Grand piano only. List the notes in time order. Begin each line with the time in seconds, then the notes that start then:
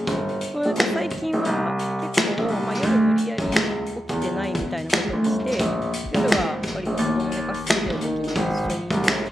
0.08 G1
0.65 A#1
0.77 G1
1.33 A#1
1.46 C2
2.39 A#1
2.50 C2
2.84 D2
3.39 F#2
3.52 C#2
4.10 E2
5.13 D2
5.26 G1
5.60 A#1
6.15 C#2
6.30 G#1
6.86 A#1
6.99 D#2
7.68 D#2
7.91 D#2
8.03 D#3
8.36 G#1
8.91 C2
9.07 G1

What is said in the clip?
うなんか最近は結構、まあ、夜無理やり起きてないみたいなことにして夜は割と子供寝かしつけてる時に一緒に